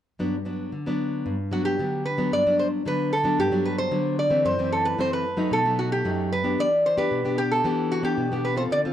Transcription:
0.19 nylon-string guitar G2 F#3 B3 D4
0.45 nylon-string guitar F#3 B3 D4
0.72 nylon-string guitar D3
0.86 nylon-string guitar F#3 B3 D4
1.26 nylon-string guitar G2
1.51 nylon-string guitar F#3 B3 D4, resonator guitar played with a steel bar F#4
1.65 resonator guitar played with a steel bar G4
1.79 nylon-string guitar D3 F#3 B3 D4
2.06 resonator guitar played with a steel bar B4
2.18 nylon-string guitar F#3 B3 D4
2.32 nylon-string guitar G2, resonator guitar played with a steel bar D5
2.46 nylon-string guitar F#3 B3 D4
2.59 resonator guitar played with a steel bar C5
2.85 nylon-string guitar D3 F#3 B3 D4, resonator guitar played with a steel bar B4
3.13 resonator guitar played with a steel bar A4
3.24 nylon-string guitar F#3 B3 D4
3.39 nylon-string guitar G2, resonator guitar played with a steel bar G4
3.52 nylon-string guitar F#3 B3 D4
3.65 resonator guitar played with a steel bar B4
3.78 resonator guitar played with a steel bar C5
3.91 nylon-string guitar D3 F#3 B3 D4
4.19 resonator guitar played with a steel bar D5
4.30 nylon-string guitar E3 A3 C4
4.45 nylon-string guitar F#2, resonator guitar played with a steel bar C5
4.59 nylon-string guitar E3 A3 C4
4.72 resonator guitar played with a steel bar A4
4.85 resonator guitar played with a steel bar B4
4.98 nylon-string guitar F#2 E3 A3 C4, resonator guitar played with a steel bar C5
5.13 resonator guitar played with a steel bar B4
5.37 nylon-string guitar F#3 A3 D#4
5.51 nylon-string guitar B2, resonator guitar played with a steel bar A4
5.65 nylon-string guitar F#3 A3 D#4
5.79 resonator guitar played with a steel bar F#4
5.92 resonator guitar played with a steel bar G4
6.05 nylon-string guitar F#2 F#3 A3 D#4
6.33 resonator guitar played with a steel bar B4
6.44 nylon-string guitar B3 D4 G4
6.59 nylon-string guitar E3, resonator guitar played with a steel bar D5
6.86 resonator guitar played with a steel bar C5
6.97 nylon-string guitar B3 D4 G4, resonator guitar played with a steel bar B4
7.11 nylon-string guitar B2
7.25 nylon-string guitar B3 D4 G4
7.38 resonator guitar played with a steel bar G4
7.51 resonator guitar played with a steel bar A4
7.64 nylon-string guitar E3 B3 D4 G4
7.92 resonator guitar played with a steel bar F#4
8.02 nylon-string guitar B3 D4 G4, resonator guitar played with a steel bar G4
8.17 nylon-string guitar B2
8.32 nylon-string guitar B3 D4 G4
8.45 resonator guitar played with a steel bar B4
8.56 nylon-string guitar C4 F4 A4, resonator guitar played with a steel bar C5
8.71 nylon-string guitar D3, resonator guitar played with a steel bar D5
8.85 nylon-string guitar C4 F4 A4

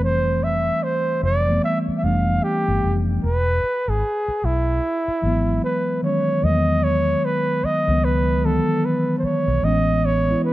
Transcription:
Already playing: fingered electric bass F1, tine electric piano E3 G3 A3 C4
0.04 flugelhorn C5
0.44 flugelhorn E5
0.83 flugelhorn C5
1.23 fingered electric bass F1, flugelhorn D5
1.46 tine electric piano E3 G3 A3
1.51 tine electric piano B3
1.64 flugelhorn E5
1.88 muted fingered electric bass stroke
1.98 tine electric piano E3, flugelhorn E5
2.03 fingered electric bass F1, tine electric piano G3 A3 D4, flugelhorn F5
2.44 flugelhorn G4
2.68 fingered electric bass G1
2.84 fingered electric bass F1
3.24 fingered electric bass E1, flugelhorn B4
3.88 fingered electric bass G#1, flugelhorn G#4
4.28 muted fingered electric bass stroke
4.44 fingered electric bass B1, flugelhorn E4
5.08 muted fingered electric bass stroke
5.22 fingered electric bass G#1, tine electric piano E3 F#3 G#3
5.26 tine electric piano B3
5.64 flugelhorn B4
6.02 tine electric piano D#3 F#3 G#3, flugelhorn C#5
6.06 tine electric piano C#4
6.42 fingered electric bass E2, tine electric piano D#3 F#3 G#3, flugelhorn D#5
6.46 tine electric piano A#3
6.53 tine electric piano B3
6.84 flugelhorn C#5
7.25 flugelhorn B4
7.64 flugelhorn D#5, muted fingered electric bass stroke
7.86 fingered electric bass C#2, tine electric piano D#3 F#3 G#3
7.91 tine electric piano B3
8.05 flugelhorn B4
8.42 tine electric piano D#3 E3 F#3, flugelhorn A4
8.46 tine electric piano B3
8.85 flugelhorn B4
9.19 flugelhorn C5
9.23 flugelhorn C#5, muted fingered electric bass stroke
9.48 fingered electric bass B1
9.62 fingered electric bass A1, tine electric piano E3 G#3 B3, flugelhorn D#5
9.66 tine electric piano C#4
10.05 flugelhorn C#5
10.26 tine electric piano E3 G#3 B3
10.31 tine electric piano E4
10.45 flugelhorn B4

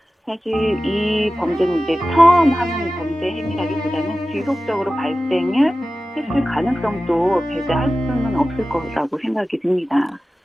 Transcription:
0.52 grand piano D#2 G5 D#6, cello A#3
1.51 cello G4
2.00 grand piano F2 G#5 D6, cello F4
2.98 cello D#4
3.45 grand piano G2
4.41 cello A#3
4.90 cello C4, grand piano G5 D#6
5.82 cello A#3
6.29 grand piano A#1 F5 D6, cello F3
7.21 cello D4
7.68 grand piano C2 D#5 D#6, cello C4
8.59 cello A#3

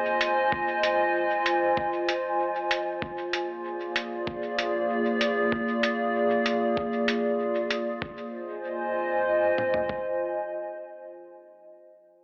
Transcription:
Already playing: ambient pad F4 C5 D#5 G#5
0.21 closed hi-hat
0.52 kick
0.83 closed hi-hat
1.46 closed hi-hat
1.77 kick
2.09 closed hi-hat
2.71 closed hi-hat
3.02 ambient pad A#3, kick
3.31 ambient pad G#4, closed hi-hat
3.48 ambient pad D5
3.96 closed hi-hat
4.27 kick
4.59 closed hi-hat
5.21 closed hi-hat
5.52 kick
5.83 closed hi-hat
6.46 closed hi-hat
6.77 kick
7.08 closed hi-hat
7.71 closed hi-hat
8.02 ambient pad F4, kick
8.12 ambient pad C5
8.21 ambient pad D#5
8.30 ambient pad G#5
9.58 mid tom
9.74 floor tom
9.89 kick

